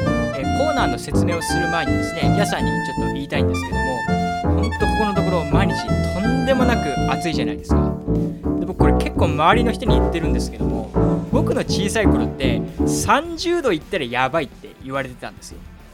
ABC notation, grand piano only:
X:1
M:3/4
L:1/16
Q:1/4=165
K:Dm
V:1 name="Grand piano" clef=bass
[B,,,B,,D,F,B,F]2 z2 [F,,,F,,D,F,B,F]2 z2 [B,,,B,,D,F,B,F]2 z2 | [G,,,G,,D,A,=B,G]2 z2 [D,,D,A,B,G]2 z2 [G,,,G,,D,A,B,G]2 z2 | [A,,,A,,F,A,DA]2 z2 [A,,,A,,F,A,DA]2 z2 [A,,,A,,E,A,^CA]2 z2 | [F,,F,A,CA]2 z2 [C,,C,F,A,CA]2 z2 [F,,F,A,CA]2 z2 |
[E,,E,=B,D^G]2 z2 [=B,,,=B,,E,B,DG]2 z2 [E,,E,B,DG]2 z2 | [A,,,A,,E,A,^CG]2 z2 [E,,,E,,E,A,CG]2 z2 [A,,,A,,E,A,CG]2 z/2 =B,,,/2 =C,,/2 ^C,,/2 | [D,,D,F,A,DA]2 z2 [A,,,A,,F,A,DA]2 z2 [D,,D,F,A,DA]2 z2 | [K:D] [D,,D,F,A,DA]2 z2 [A,,,A,,F,A,DA]2 z2 [D,,D,F,A,DA]2 z2 |
[B,,,B,,D,F,B,F]2 z2 [F,,,F,,D,F,B,F]2 z2 [B,,,B,,D,F,B,F]2 z2 | [B,,,B,,D,G,B,G]2 z2 [B,,,B,,D,G,B,G]2 z2 [B,,,B,,D,G,B,G]2 z2 | [A,,,A,,F,A,DA]2 z2 [A,,,A,,E,A,CA]2 z2 [E,,,E,,E,A,CA]2 z2 | [D,,D,A,CF]2 z2 [A,,,A,,D,A,CF]2 z2 [D,,D,A,CF]2 z/2 G,,,/2 z |]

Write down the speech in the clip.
えー、コーナーの説明をする前にですね皆さんにちょっと言いたいんですけども本当ここのところ毎日とんでもなく暑いじゃないですか。で僕これ結構周りの人に言ってるんですけども 僕の小さい頃って30度いったらやばいって言われてたんですよ。